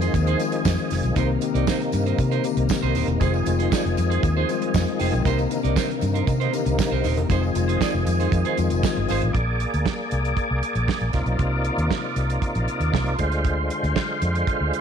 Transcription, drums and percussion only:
0.01 closed hi-hat, tambourine
0.14 kick, closed hi-hat, tambourine
0.27 closed hi-hat
0.40 closed hi-hat, tambourine
0.52 closed hi-hat, tambourine
0.65 kick, snare, tambourine
0.77 closed hi-hat
0.90 snare, open hi-hat, tambourine
1.03 closed hi-hat, tambourine
1.16 kick, closed hi-hat, tambourine
1.41 closed hi-hat, tambourine
1.55 closed hi-hat
1.67 kick, snare, tambourine
1.82 closed hi-hat
1.92 closed hi-hat, tambourine
2.06 closed hi-hat
2.18 kick, closed hi-hat, tambourine
2.32 closed hi-hat
2.44 closed hi-hat, tambourine
2.57 closed hi-hat
2.69 kick, snare, tambourine
2.95 open hi-hat, tambourine
3.08 closed hi-hat
3.20 kick, closed hi-hat, tambourine
3.34 tambourine
3.46 closed hi-hat, tambourine
3.60 closed hi-hat
3.72 kick, snare, tambourine
3.86 closed hi-hat
3.97 closed hi-hat, tambourine
4.12 closed hi-hat
4.23 kick, closed hi-hat, tambourine
4.49 closed hi-hat, tambourine
4.62 closed hi-hat
4.74 kick, snare, tambourine
4.87 closed hi-hat
5.00 open hi-hat, tambourine
5.13 closed hi-hat, tambourine
5.25 kick, closed hi-hat, tambourine
5.38 closed hi-hat, tambourine
5.51 closed hi-hat, tambourine
5.65 closed hi-hat
5.76 kick, snare, tambourine
5.91 closed hi-hat
6.01 closed hi-hat, tambourine
6.15 closed hi-hat
6.27 kick, closed hi-hat, tambourine
6.41 closed hi-hat
6.53 closed hi-hat, tambourine
6.66 closed hi-hat, tambourine
6.79 kick, snare, tambourine
7.04 open hi-hat, tambourine
7.17 closed hi-hat
7.30 kick, closed hi-hat, tambourine
7.43 tambourine
7.55 closed hi-hat, tambourine
7.69 closed hi-hat
7.81 kick, snare, tambourine
8.07 closed hi-hat, tambourine
8.20 closed hi-hat, tambourine
8.32 kick, closed hi-hat, tambourine
8.45 closed hi-hat
8.57 closed hi-hat, tambourine
8.70 closed hi-hat, tambourine
8.83 kick, snare, tambourine
8.96 closed hi-hat
9.08 snare, open hi-hat, tambourine
9.22 closed hi-hat
9.35 kick, closed hi-hat
9.60 closed hi-hat
9.74 closed hi-hat
9.86 kick, snare
10.11 closed hi-hat
10.25 closed hi-hat
10.37 kick, closed hi-hat
10.63 closed hi-hat
10.75 closed hi-hat
10.88 kick, snare
11.00 closed hi-hat
11.13 kick, snare, closed hi-hat
11.26 closed hi-hat
11.39 kick, closed hi-hat
11.64 closed hi-hat
11.78 closed hi-hat
11.91 kick, snare
12.16 closed hi-hat
12.30 closed hi-hat
12.42 kick, closed hi-hat
12.55 closed hi-hat
12.68 closed hi-hat
12.81 closed hi-hat
12.94 kick, snare
13.06 closed hi-hat
13.19 kick, closed hi-hat
13.32 closed hi-hat
13.44 kick, closed hi-hat
13.70 closed hi-hat
13.84 closed hi-hat
13.96 kick, snare
14.22 closed hi-hat
14.35 closed hi-hat
14.47 kick, closed hi-hat
14.73 closed hi-hat

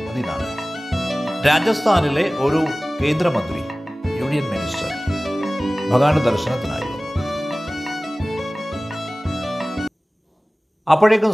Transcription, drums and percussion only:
0.07 bodhran
0.24 bodhran
0.40 bodhran
0.49 bodhran
0.58 bodhran
0.92 bodhran
1.27 bodhran
1.44 bodhran
1.53 bodhran
1.62 bodhran
1.96 bodhran
2.14 bodhran
2.48 bodhran
2.58 bodhran
2.66 bodhran
3.00 bodhran
3.17 bodhran
3.35 bodhran
3.51 bodhran
3.60 bodhran
3.70 bodhran
3.87 bodhran
4.04 bodhran
4.23 bodhran
4.56 bodhran
4.65 bodhran
4.74 bodhran
5.07 bodhran
5.26 bodhran
5.43 bodhran
5.60 bodhran
5.69 bodhran
5.78 bodhran
6.12 bodhran
6.31 bodhran
6.47 bodhran
6.65 bodhran
6.73 bodhran
6.82 bodhran
7.16 bodhran
7.35 bodhran
7.51 bodhran
7.68 bodhran
7.77 bodhran
7.86 bodhran
8.20 bodhran
8.38 bodhran
8.55 bodhran
8.72 bodhran
8.81 bodhran
8.91 bodhran
9.25 bodhran
9.43 bodhran
9.60 bodhran
9.77 bodhran

